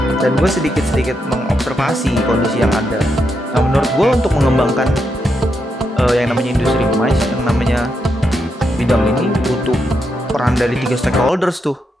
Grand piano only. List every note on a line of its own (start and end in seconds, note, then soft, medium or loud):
0.00 2.12 G3 medium
0.00 2.12 C4 medium
0.00 2.13 D4 medium
0.00 2.16 E4 medium
0.00 2.13 B4 medium
2.15 4.36 G3 medium
2.15 4.37 C4 medium
2.15 4.37 D4 medium
2.15 4.37 E4 medium
2.15 4.37 B4 medium
3.57 3.83 G5 medium
3.85 4.37 E5 medium
4.40 6.61 A3 medium
4.40 6.61 C4 medium
4.40 6.61 E4 medium
4.40 6.61 G4 medium
4.40 4.50 B4 medium
4.49 6.65 C5 medium
6.64 8.85 A3 medium
6.64 8.85 C4 medium
6.64 8.85 E4 medium
6.64 8.86 G4 medium
6.64 8.86 C5 medium
8.89 11.09 B2 medium
8.89 11.10 D4 medium
8.89 11.10 E4 medium
8.89 11.10 G4 medium
8.89 11.10 C5 medium
11.12 11.29 B2 medium
11.12 11.29 D4 medium
11.12 11.29 E4 medium
11.12 11.29 G4 medium
11.12 11.29 C5 medium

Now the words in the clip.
Dan gue sedikit sedikit mengobservasi kondisi yang ada. Nah menurut gue untuk mengembangkan eh, yang namanya industri mais yang namanya bidang ini butuh peran dari tiga stakeholders tuh.